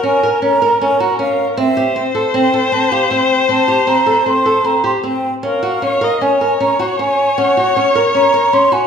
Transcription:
Already playing: A#4
0.03 C#4 G#5
0.23 A#4
0.42 C#4 A#5
0.62 A#4
0.81 C#4 G#5
1.00 F#4 A#5
1.19 C#4 F5
1.57 C4 C5 E5
1.77 G4
1.96 C4
2.15 A4
2.34 C4 G5
2.54 A4
2.72 C4 A5
2.92 G4 F5
3.11 C4 G5
3.49 C4 A5
3.68 G4
3.87 C4 A#5
4.06 A4
4.26 C4 C6
4.46 A4
4.64 C4 A#5
4.84 G4 C6
5.03 C4 G5
5.43 C#4 A#4 F5
5.63 F#4
5.82 C#4 C#5
6.01 A#4 D#5
6.21 C#4 C#5 G#5
6.41 A#4
6.60 C#4 A#5
6.79 F#4 F#5
6.99 C#4 G#5
7.38 C#4 F#5
7.57 F#4
7.76 C#4
7.95 A#4
8.15 C#4 A#5
8.34 A#4
8.53 C#4 C6
8.72 F#4 G#5

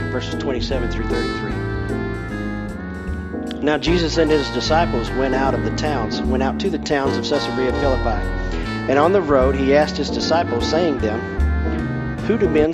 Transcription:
Already playing: G#1 E2 E4
0.31 A#3 D#4 E4 G#4, closed hi-hat
0.57 F#1
0.70 F1 F2 F4, open hi-hat
0.96 A2 A4
1.10 A2 A3 C4 E4 G4 A4, closed hi-hat
1.24 A1
1.36 C2
1.49 A1 G2 G4, snare, open hi-hat
1.75 kick
1.89 F2 A3 C4 E4 F4 G4, closed hi-hat
2.14 open hi-hat
2.28 G#1 G#2 G#4, open hi-hat
2.68 D#2 F#2 F#4, closed hi-hat
2.94 open hi-hat
3.07 D#2, open hi-hat
3.33 A#3 C4 D#4 F#4
3.47 closed hi-hat
3.72 muted upright bass stroke, open hi-hat
3.86 A#1 G2, open hi-hat
3.90 G4
4.12 A#2 A#4
4.26 A#2 A#4, closed hi-hat
4.52 open hi-hat
4.65 F1 A2 A4, open hi-hat
5.05 G2 G4, closed hi-hat
5.32 A3 C4 D#4 G4, open hi-hat
5.45 A1 D#2, open hi-hat
5.49 D#4
5.84 D#2 D#4, closed hi-hat
6.10 A3 C4 D4 F#4, muted upright bass stroke
6.24 D2, open hi-hat
6.65 closed hi-hat
6.90 muted upright bass stroke, open hi-hat
7.04 G1 G2 A#3 D4 F4 A#4, open hi-hat
7.08 G4
7.32 A#2 A#4
7.44 closed hi-hat
7.69 A#2 B3 D4 F#4 G#4 A#4, kick, ride
7.83 E1
8.12 F#2 F#4
8.23 closed hi-hat
8.52 E2 E4
8.62 A1 A2 A4, open hi-hat
8.91 G2 G4
9.03 closed hi-hat
9.15 D#2
9.29 F#2 A2 F#4
9.41 D2, open hi-hat
9.82 closed hi-hat
10.08 G2 A#3 D4 F4 A4
10.20 F2 G2 F4, ride
10.45 A2 A4
10.59 D#2 A2 A#3 D4 F4 A4, hi-hat pedal, ride
10.99 F2 G2 G4, ride
11.37 D2 F2 F4, hi-hat pedal, ride
11.64 A#3 D#4 E4 F#4
11.77 C2 D#2 D#4, ride
12.16 A#1 D#2 D#4, snare, hi-hat pedal, ride
12.44 A#3 D#4 E4 G#4, kick, ride
12.57 G#1, ride

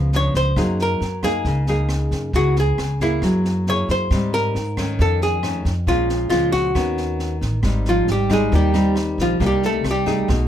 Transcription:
Already playing: C#2 C#3
0.13 F3 B3 D4 C#5, snare
0.34 C#2 C5, kick, snare
0.56 F#2 F#3 A#3 D#4 G#4, kick, cross-stick, snare
0.79 A#4, snare
1.00 F#2, snare
1.23 A#3 D#4 G#4, kick, cross-stick, snare
1.45 C#2 C#3, kick, snare
1.66 A#3 D#4 G#4, snare
1.89 cross-stick, snare
2.11 F#2, kick, snare
2.33 C#2 C#3 B3 E4 F#4 G#4, kick, snare
2.56 G#4, snare
2.78 C#2, cross-stick, snare
3.00 A#3 E4 G#4, kick, snare
3.22 F#2 F#3, kick, cross-stick, snare
3.45 snare
3.66 A#3 E4 G#4 C#5, snare
3.88 F#2 C5, kick, snare
4.10 G#2 G3 C4 D#4, kick, cross-stick, snare
4.33 A#4, snare
4.55 G#2, snare
4.77 D#3 A3 C#4, kick, cross-stick, snare
4.99 F2 A4, kick, snare
5.21 G#4, snare
5.43 D#3 A3 C#4, cross-stick, snare
5.65 F2, kick, snare
5.87 A#1 A#2 F3 G#3 C#4 F4, kick, snare
6.09 snare
6.30 C#2 F3 G#3 C#4 F4, cross-stick, snare
6.52 F#4, kick, snare
6.75 D#2 D#3 B3 C#4, kick, cross-stick, snare
6.97 snare
7.19 snare
7.41 A1, kick, snare
7.63 G#1 G#2 G3 C4 D#4, kick, cross-stick, snare
7.85 F4, snare
7.90 F3
8.07 G#1, snare
8.12 G3 G4
8.30 G3 G#3 C4 D#4 G#4, kick, cross-stick, snare
8.52 D#2 D#3 G3 G4, kick, snare
8.74 G3 C4 D#4, snare
8.96 cross-stick, snare
9.18 A#1 F3 F4, kick, snare
9.40 C2 C3 G3 A#3 D#4, kick, snare
9.46 G3 G4
9.62 A4, snare
9.67 A3
9.84 C2, cross-stick, snare
9.91 G3 G4
10.06 A3 D#4 G#4, kick, snare
10.28 B1 B2, kick, cross-stick, snare

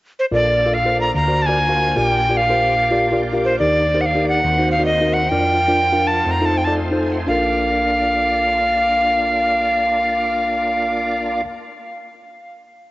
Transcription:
0.19 C5
0.31 A#1 A#2 A#3 D4 F4 A4 A#4 D5
0.66 F4 A4 A#4 F5
0.74 F5
0.85 F4 A4 A#4 C5
1.01 A#5
1.15 D2 D3 F#4 C5 A#5
1.28 F#4 A#4 C5 D5
1.42 G#5 A5
1.48 F#4 A#4 C5 D5
1.69 F#4 A#4 C5 F5
1.96 A#1 A#2 F4 G4 A#4 D5 G5
2.29 F4 G4 A#4 D5
2.37 F5
2.50 F4 G4 A#4 C5
2.91 F4 G4 A#4 D5
3.12 F4 G4 A#4 D5
3.33 F4 G4 A#4 F5
3.45 C5
3.59 D#2 D#3 D#4 G4 A#4 D5
3.94 D#4 G4 A#4 C5
4.01 F#5
4.06 F5
4.15 D#4 G4 A#4 D5
4.29 F#5
4.43 D#2 D#3 C4 F#4 C5
4.58 D#4 F#4 A#4 C5
4.71 F5
4.79 D#4 F#4 A#4 D5
4.86 D#5
5.01 D#4 F#4 A#4 D#5
5.13 F#5
5.29 F2 F3 D4 F4 A#4 D5 G5
5.68 D4 F4 A#4 D5
5.92 D4 F4 A#4 F5
6.07 A5
6.24 F2 A3 C4 D#4 C5
6.31 A#5
6.41 D#4 F4 A4 C5
6.45 A5
6.57 G5
6.64 D#4 F4 A4 D5 A5
6.91 D#4 F4 A4 C5
7.27 A#1 A#3 D4 F4 A4 A#4 D5 F5

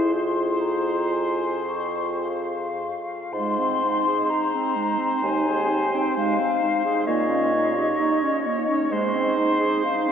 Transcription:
Already playing: F2 E4 G#4 C5
0.13 F4 G#4 C5 C6
0.61 A#5
1.13 G#5
1.67 C#6
2.23 F5
3.33 G#2 G#3 D#4 C5 C6
3.60 C4
3.84 D#4
4.07 G#4
4.30 D#4 A#5
4.55 C4
4.76 G#3
4.99 C4
5.23 D#2 D#4 G#5
5.47 G#4
5.70 D#4
5.95 C4 G5
6.17 G#3 F5
6.40 C4
6.63 D#4
6.85 G#4
7.07 A#2 A#3 C#5 D#5
7.30 C#4
7.53 D#4
7.76 G4
7.99 D#4
8.23 C#4
8.46 A#3
8.68 C#4
8.91 G#2 G#3 D#4 C5
9.15 C4
9.37 D#4
9.60 G#4
9.84 D#4 F5
10.08 C4

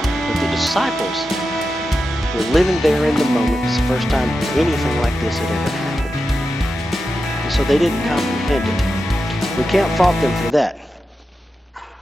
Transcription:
Already playing: G3 B3 E4
0.04 E2 E3 G3 B3 D4 E4, kick, ride
0.34 E2 E3 G3 B3, ride
0.38 E4
0.52 G3 B3 E4
0.66 E3 G3 B3 E4, ride
0.83 G3 B3 E4
0.98 E3 G3 B3 E4, ride
1.28 B3 E4, snare, ride
1.45 G3 B3 E4
1.60 E3 G3 B3 E4, ride
1.75 G3 B3 E4
1.91 C#2 E3 G3 B3 E4, kick, ride
2.22 E3 G3 B3 E4, kick
2.38 G3 B3 E4, snare
2.53 D2 D3 F#3 A3 D4, kick, crash
2.85 D3 A3, open hi-hat
3.02 B3
3.16 B2 D3 F#3 A3 D4, snare, open hi-hat
3.31 F#3 A3 D4
3.47 F#4, muted distorted electric guitar stroke, kick, open hi-hat
3.63 B2 F#3 A3 D4
3.78 D4, kick, open hi-hat
3.94 F#3 A3 D4
4.10 D2 D3 F#3 A3 D4, kick, open hi-hat
4.27 D3
4.41 D3 F#3 A3 D4, snare, open hi-hat
4.56 D#2 B2 F#3 A3 D4
4.72 D3 F#3 A3 D4 F#4, open hi-hat
4.89 F#3 A3 D4, snare
5.04 E2 E3 G3 B3 E4, kick, open hi-hat
5.36 E3, open hi-hat
5.66 C#3 E3 G3 B3 E4, snare, open hi-hat
5.82 G3 B3 E4
5.98 E4, muted distorted electric guitar stroke, kick, open hi-hat
6.13 C#3 G3 B3 E4
6.29 B3, kick, open hi-hat
6.45 G3 B3 E4
6.60 E2 E3 G3 B3 E4, kick, open hi-hat
6.77 snare
6.91 E3 G3 B3 E4, snare, open hi-hat
7.07 A#1 G3 B3 E4
7.23 E3 G3 B3 E4, open hi-hat
7.38 G3 B3 E4
7.54 A1 A2 E3 A3 C#4 E4, kick, open hi-hat
7.70 G3
7.86 E3 A3, open hi-hat
8.01 B3
8.16 F#2 A2 E3 A3 B3 C#4 E4, snare, open hi-hat
8.32 A3 C#4 E4
8.48 E4, muted distorted electric guitar stroke, kick, open hi-hat
8.64 F#2 A3 C#4 E4
8.79 G3 C#4, kick, open hi-hat
8.95 A3 C#4 E4
9.10 A1 E3 A3 C#4 E4, kick, open hi-hat
9.41 A2 E3 A3 B3 C#4 E4, snare, open hi-hat
9.57 A1 A3 C#4 E4
9.73 E3 A3 C#4 E4, open hi-hat
9.89 A3 C#4 E4
10.04 A1 A2 E3 A3 C#4 E4, kick, open hi-hat
10.35 E3, open hi-hat

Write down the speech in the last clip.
on it, but the disciples were living there in the moment. It's the first time anything like this had ever happened. And so they didn't comprehend it. We can't fault them for that.